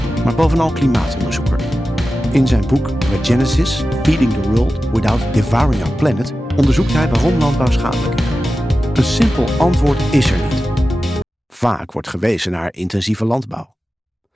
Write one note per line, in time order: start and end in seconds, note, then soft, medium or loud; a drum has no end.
0.00 0.15 F2 medium
0.00 2.46 D3 medium
0.00 2.46 F3 medium
0.00 0.41 A#3 medium
0.00 2.46 F4 medium
0.04 0.15 A#3 medium
0.04 0.15 D4 medium
0.04 0.16 F4 loud
0.04 0.15 F4 medium
0.04 0.15 D5 medium
0.04 closed hi-hat soft
0.04 high tom medium
0.17 0.28 A#1 medium
0.17 0.22 A#3 loud
0.17 0.66 A#3 medium
0.17 0.66 D4 medium
0.17 0.66 F4 medium
0.17 0.66 D5 medium
0.17 closed hi-hat medium
0.30 0.41 A#1 medium
0.30 0.42 A#4 medium
0.30 closed hi-hat soft
0.43 0.54 A#1 loud
0.43 0.48 A#3 medium
0.43 4.53 C4 medium
0.43 kick loud
0.43 closed hi-hat medium
0.56 0.66 A#1 medium
0.56 0.68 F4 medium
0.56 closed hi-hat soft
0.69 0.79 F2 medium
0.69 0.77 A#3 medium
0.69 1.17 A#3 medium
0.69 1.17 D4 medium
0.69 1.17 F4 medium
0.69 1.17 D5 medium
0.69 closed hi-hat soft
0.81 0.92 A#1 medium
0.81 0.87 A#4 medium
0.81 closed hi-hat soft
0.95 1.05 D2 medium
0.95 1.03 A#3 medium
0.95 kick loud
0.95 snare loud
0.95 closed hi-hat medium
1.07 1.18 D2 medium
1.07 1.16 D5 loud
1.07 closed hi-hat soft
1.20 1.31 D2 medium
1.20 1.25 A#3 loud
1.20 1.69 A#3 medium
1.20 1.69 D4 medium
1.20 1.69 F4 medium
1.20 1.69 D5 medium
1.20 closed hi-hat medium
1.20 high tom medium
1.33 1.44 D2 medium
1.33 1.45 F4 medium
1.33 closed hi-hat soft
1.46 1.57 A#1 medium
1.46 1.51 A#3 medium
1.46 kick loud
1.46 closed hi-hat medium
1.59 1.70 A#1 medium
1.59 1.71 A#4 medium
1.59 snare soft
1.59 closed hi-hat soft
1.72 1.83 A#1 medium
1.72 2.08 A#3 medium
1.72 1.80 A#3 medium
1.72 2.08 D4 medium
1.72 2.08 F4 medium
1.72 2.08 D5 medium
1.72 closed hi-hat medium
1.72 high tom medium
1.85 1.96 A#1 medium
1.85 1.90 D5 medium
1.85 closed hi-hat soft
1.98 2.09 A#1 loud
1.98 2.06 A#3 medium
1.98 kick loud
1.98 snare loud
1.98 closed hi-hat medium
2.11 2.22 A#1 medium
2.11 2.22 A#3 medium
2.11 2.22 D4 medium
2.11 2.22 F4 medium
2.11 2.23 F4 loud
2.11 2.22 D5 medium
2.11 closed hi-hat soft
2.24 2.34 A#1 medium
2.24 2.73 G3 medium
2.24 2.29 A#3 loud
2.24 2.73 D4 medium
2.24 2.73 D#4 medium
2.24 2.73 C5 medium
2.24 closed hi-hat medium
2.24 high tom medium
2.37 2.47 A#1 medium
2.37 2.49 A#4 medium
2.37 closed hi-hat soft
2.50 2.60 C2 loud
2.50 4.54 D#3 medium
2.50 2.55 C4 medium
2.50 4.54 G4 medium
2.50 4.54 D5 medium
2.50 kick loud
2.50 closed hi-hat medium
2.62 2.73 C2 medium
2.62 2.75 D#4 medium
2.62 closed hi-hat soft
2.75 2.86 G1 medium
2.75 3.24 G3 medium
2.75 2.84 C4 medium
2.75 3.24 D4 medium
2.75 3.24 D#4 medium
2.75 3.24 C5 medium
2.75 closed hi-hat soft
2.88 2.99 C2 medium
2.88 2.93 G4 medium
2.88 closed hi-hat soft
3.01 3.12 C2 loud
3.01 3.10 C4 medium
3.01 kick loud
3.01 snare loud
3.01 closed hi-hat medium
3.14 3.25 C2 medium
3.14 3.23 C5 loud
3.14 closed hi-hat soft
3.27 3.38 G1 medium
3.27 3.76 G3 medium
3.27 3.32 C4 loud
3.27 3.76 D4 medium
3.27 3.76 D#4 medium
3.27 3.76 C5 medium
3.27 closed hi-hat medium
3.40 3.51 C2 medium
3.40 3.52 D#4 medium
3.40 closed hi-hat soft
3.53 3.64 C2 medium
3.53 3.58 C4 medium
3.53 kick loud
3.53 closed hi-hat medium
3.66 3.77 G1 medium
3.66 3.78 G4 medium
3.66 closed hi-hat soft
3.79 3.90 C2 medium
3.79 4.15 G3 medium
3.79 3.87 C4 medium
3.79 4.15 D4 medium
3.79 4.15 D#4 medium
3.79 4.15 C5 medium
3.79 closed hi-hat medium
3.92 4.03 C2 medium
3.92 3.97 C5 medium
3.92 closed hi-hat soft
3.92 high tom medium
4.05 4.16 C2 loud
4.05 4.13 C4 medium
4.05 kick loud
4.05 snare loud
4.05 closed hi-hat medium
4.18 4.29 G1 medium
4.18 4.29 G3 medium
4.18 4.29 D4 medium
4.18 4.29 D#4 medium
4.18 4.30 D#4 loud
4.18 4.29 C5 medium
4.18 closed hi-hat soft
4.18 high tom medium
4.31 4.41 C2 medium
4.31 4.79 G#3 medium
4.31 4.79 C4 medium
4.31 4.36 C4 loud
4.31 4.79 F4 medium
4.31 4.79 C5 medium
4.31 closed hi-hat medium
4.44 4.54 C2 medium
4.44 4.56 G4 medium
4.44 closed hi-hat soft
4.56 4.67 F1 loud
4.56 5.59 F3 medium
4.56 5.59 G#3 medium
4.56 5.59 C4 medium
4.56 4.61 C4 medium
4.56 5.59 G#4 medium
4.56 kick loud
4.56 closed hi-hat medium
4.69 4.80 F1 medium
4.69 4.82 G#4 medium
4.69 closed hi-hat soft
4.82 4.93 C2 medium
4.82 5.31 G#3 medium
4.82 5.31 C4 medium
4.82 4.91 C4 medium
4.82 5.31 F4 medium
4.82 5.31 C5 medium
4.82 closed hi-hat soft
4.95 5.06 F1 medium
4.95 5.00 C5 medium
4.95 closed hi-hat soft
5.08 5.19 G#1 loud
5.08 5.16 C4 medium
5.08 kick loud
5.08 snare loud
5.08 closed hi-hat medium
5.21 5.32 G#1 medium
5.21 5.29 F5 loud
5.21 closed hi-hat soft
5.34 5.45 G#1 medium
5.34 5.83 A#3 medium
5.34 5.39 C4 loud
5.34 5.83 D4 medium
5.34 5.83 G4 medium
5.34 5.83 D5 medium
5.34 closed hi-hat medium
5.34 high tom medium
5.47 5.58 G#1 medium
5.47 5.59 G#4 medium
5.47 closed hi-hat soft
5.60 5.71 G1 loud
5.60 5.65 A#3 medium
5.60 kick loud
5.60 closed hi-hat loud
5.73 5.84 G1 medium
5.73 5.85 A#4 medium
5.73 snare soft
5.73 closed hi-hat soft
5.86 5.97 G2 medium
5.86 6.22 A#3 medium
5.86 5.94 A#3 medium
5.86 6.22 D4 medium
5.86 6.22 G4 medium
5.86 6.22 D5 medium
5.86 closed hi-hat medium
5.86 high tom medium
5.99 6.09 G2 medium
5.99 6.04 D5 medium
5.99 closed hi-hat soft
6.12 high tom medium
6.25 6.36 A#3 medium
6.25 6.36 D4 medium
6.25 6.36 G4 medium
6.25 6.36 D5 medium
6.25 high tom medium
6.37 6.86 A#3 medium
6.37 6.86 D4 medium
6.37 6.86 F4 medium
6.37 6.86 C5 medium
6.50 mid tom medium
6.63 6.74 A#1 loud
6.63 8.68 D3 medium
6.63 8.68 A#3 medium
6.63 6.68 A#3 medium
6.63 10.73 C4 medium
6.63 8.68 F4 medium
6.63 kick loud
6.63 closed hi-hat medium
6.63 crash loud
6.63 impact medium
6.76 6.87 A#1 medium
6.76 6.89 D4 medium
6.76 closed hi-hat soft
6.89 7.00 A#2 loud
6.89 7.38 A#3 medium
6.89 6.97 A#3 medium
6.89 7.38 D4 medium
6.89 7.38 F4 medium
6.89 7.38 C5 medium
6.89 open hi-hat loud
7.02 7.13 A#1 medium
7.02 7.07 F4 medium
7.02 closed hi-hat soft
7.15 7.26 A#1 loud
7.15 7.23 A#3 medium
7.15 kick loud
7.15 snare loud
7.15 closed hi-hat loud
7.28 7.39 A#1 medium
7.28 7.36 A#4 loud
7.28 closed hi-hat soft
7.41 7.52 A#2 medium
7.41 7.90 A#3 medium
7.41 7.46 A#3 loud
7.41 7.90 D4 medium
7.41 7.90 F4 medium
7.41 7.90 C5 medium
7.41 open hi-hat loud
7.54 7.65 A#1 medium
7.54 7.66 D4 medium
7.54 closed hi-hat soft
7.67 7.78 A#1 loud
7.67 7.72 A#3 medium
7.67 kick loud
7.67 closed hi-hat loud
7.80 7.91 A#2 medium
7.80 7.92 F4 medium
7.80 closed hi-hat soft
7.93 8.03 A#1 loud
7.93 8.28 A#3 medium
7.93 8.01 A#3 medium
7.93 8.28 D4 medium
7.93 8.28 F4 medium
7.93 8.28 C5 medium
7.93 open hi-hat loud
8.06 8.16 A#1 medium
8.06 8.11 A#4 medium
8.06 closed hi-hat soft
8.06 high tom medium
8.18 8.29 A#1 loud
8.18 8.27 A#3 medium
8.18 kick loud
8.18 snare loud
8.18 closed hi-hat loud
8.31 8.42 F2 medium
8.31 8.43 A#3 medium
8.31 8.43 D4 medium
8.31 8.44 D4 loud
8.31 8.43 F4 medium
8.31 8.42 C5 medium
8.31 closed hi-hat soft
8.31 high tom medium
8.44 8.55 A#1 medium
8.44 8.49 A#3 loud
8.44 8.93 C4 medium
8.44 8.93 D#4 medium
8.44 8.93 G#4 medium
8.44 8.93 D#5 medium
8.44 open hi-hat loud
8.57 8.68 A#1 medium
8.57 8.70 F4 medium
8.57 closed hi-hat soft
8.70 8.81 G#1 loud
8.70 10.75 D#3 medium
8.70 10.75 G#3 medium
8.70 8.75 C4 medium
8.70 10.75 G#4 medium
8.70 kick loud
8.70 closed hi-hat loud
8.83 8.94 G#1 medium
8.83 8.95 G#4 medium
8.83 closed hi-hat soft
8.96 9.07 D#2 loud
8.96 9.04 C4 medium
8.96 9.45 C4 medium
8.96 9.45 D#4 medium
8.96 9.45 G#4 medium
8.96 9.45 D#5 medium
8.96 open hi-hat loud
9.09 9.20 G#1 medium
9.09 9.14 C5 medium
9.09 closed hi-hat soft
9.22 9.33 C2 loud
9.22 9.30 C4 medium
9.22 kick loud
9.22 snare loud
9.22 closed hi-hat loud
9.35 9.46 C2 medium
9.35 9.43 D#5 loud
9.35 closed hi-hat soft
9.48 9.59 C2 medium
9.48 9.97 C4 medium
9.48 9.53 C4 loud
9.48 9.97 D#4 medium
9.48 9.97 G#4 medium
9.48 9.97 D#5 medium
9.48 open hi-hat loud
9.48 high tom medium
9.61 9.72 C2 medium
9.61 9.73 G#4 medium
9.61 closed hi-hat soft
9.74 9.84 G#1 loud
9.74 9.79 C4 medium
9.74 kick loud
9.74 closed hi-hat loud
9.87 9.97 G#1 medium
9.87 9.99 C5 medium
9.87 snare soft
9.87 closed hi-hat soft
9.99 10.10 G#1 medium
9.99 10.35 C4 medium
9.99 10.08 C4 medium
9.99 10.35 D#4 medium
9.99 10.35 G#4 medium
9.99 10.35 D#5 medium
9.99 open hi-hat loud
9.99 high tom medium
10.13 10.23 G#1 medium
10.13 10.17 D#5 medium
10.13 closed hi-hat soft
10.25 10.36 G#1 loud
10.25 10.34 C4 medium
10.25 kick loud
10.25 snare loud
10.25 closed hi-hat medium
10.38 10.49 G#1 medium
10.38 10.49 C4 medium
10.38 10.49 D#4 medium
10.38 10.49 G#4 medium
10.38 10.51 G#4 loud
10.38 10.49 D#5 medium
10.38 closed hi-hat soft
10.51 10.62 G#1 medium
10.51 11.00 C4 medium
10.51 10.56 C4 loud
10.51 11.00 F4 medium
10.51 11.00 G#4 medium
10.51 11.00 D#5 medium
10.51 open hi-hat loud
10.51 high tom medium
10.64 10.75 G#1 medium
10.64 10.76 C5 medium
10.64 closed hi-hat soft
10.77 10.88 F1 loud
10.77 11.22 D#3 medium
10.77 11.22 G#3 medium
10.77 10.82 C4 medium
10.77 11.22 C4 medium
10.77 11.22 F4 medium
10.77 kick loud
10.77 closed hi-hat medium
10.90 11.01 F1 medium
10.90 11.02 F4 medium
10.90 closed hi-hat soft
11.03 11.14 F2 loud
11.03 11.11 C4 medium
11.03 11.22 C4 medium
11.03 11.22 F4 medium
11.03 11.22 G#4 medium
11.03 11.22 D#5 medium
11.03 open hi-hat loud
11.16 11.22 F1 medium
11.16 11.21 G#4 medium
11.16 closed hi-hat soft